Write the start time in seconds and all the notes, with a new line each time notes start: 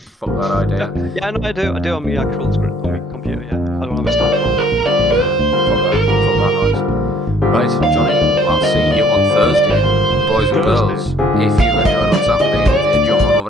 0.26 A#1 D3 G3 C4 F4 A#4
0.41 muted fretless electric bass stroke
0.54 G#1
0.95 F2
1.22 muted fretless electric bass stroke
1.36 A#1
1.63 F2
2.04 D2
2.17 A#1 D3 G3 C4 F4 A#4
2.32 muted fretless electric bass stroke
2.44 G#1
2.84 F2
3.12 muted fretless electric bass stroke
3.25 A#1
3.52 F2
3.91 D2
4.04 A#1 D5
4.19 D3 G3 C4 F4 A#4
4.33 C5
4.45 A#1
4.58 A#4, muted fretless electric bass stroke
4.72 A#1
4.85 D3 G3 C4 F4 G4 D5, muted fretless electric bass stroke
4.99 A#1
5.12 C5
5.26 muted fretless electric bass stroke
5.39 D2
5.52 D3 G3 C4 F4 A#4
5.67 A#1
5.92 G#1 A#4
6.07 D3 G3 C4 F4 G4
6.35 G#1
6.62 G#1
6.73 D3 G3 C4 F4 A#4
6.88 A#1
7.15 muted fretless electric bass stroke
7.27 G#1
7.42 D3 G3 C4 F4 G4
7.54 A#2
7.80 D#2 F5
7.96 D3 G3 C4 F4 A#4
8.10 D5
8.21 D#2
8.34 C5, muted fretless electric bass stroke
8.49 D#2
8.61 D3 G3 C4 F4 A#4 D#5, muted fretless electric bass stroke
8.75 D#2
8.92 D5
9.03 muted fretless electric bass stroke
9.16 G2
9.30 D3 G3 C4 F4 C5
9.43 D#2
9.57 muted fretless electric bass stroke
9.69 G#1 C5
9.83 D3 G3 C4 F4 A#4
10.10 F1
10.24 muted fretless electric bass stroke
10.37 F1
10.51 D3 G3 C4 F4 G4, muted fretless electric bass stroke
10.66 G#1
10.92 muted fretless electric bass stroke
11.06 F1
11.19 D3 C4 F4 G4 G#4
11.34 G#2
11.58 A#1 F5, kick, closed hi-hat
11.73 D3 G3 C4 F4 A#4
11.85 D#5, kick, closed hi-hat
12.01 A#1
12.12 D5, snare, closed hi-hat
12.26 A#1
12.39 D3 C4 F4 G4 G#4 D#5, muted fretless electric bass stroke, closed hi-hat
12.54 A#1
12.66 D5, kick, closed hi-hat
12.81 muted fretless electric bass stroke
12.93 D2, closed hi-hat
13.08 D3 G3 C4 F4 C5
13.19 A#1, kick, closed hi-hat
13.35 muted fretless electric bass stroke